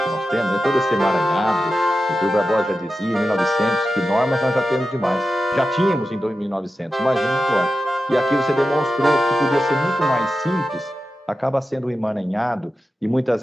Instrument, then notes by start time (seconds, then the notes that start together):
bandoneon
Already playing: G4 C5
0.06 G5
0.29 C5 F5
0.64 G4 C5 D#5
0.99 F4 A4 C5
1.47 D#5
1.70 A4 C5 F5
2.29 G5
2.38 F5
2.48 D#5
2.57 F5
2.66 C5
2.89 D#5
3.14 A#4 D5 F5
3.37 A#4 D5 G5
3.85 A#4 D5 F5
4.33 G5
4.56 F5
4.79 D#5
5.03 F4 B4 D5
6.92 G4 C5 E5
7.15 C5 F5
7.63 G5
7.85 C5 F5
8.10 G4 C5 E5
8.56 F4 A#4 D5
9.03 A#4 D5 G5
9.51 A4 C5 F5
10.00 A4 C5 D#5
10.69 D5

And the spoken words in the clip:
que nós temos, é todo esse emaranhado, o Rui Barbosa já dizia em 1900 que normas nós já temos demais. Já tínhamos em 1900, imagine agora. E aqui você demonstrou que podia ser muito mais simples acaba sendo emaranhado e muitas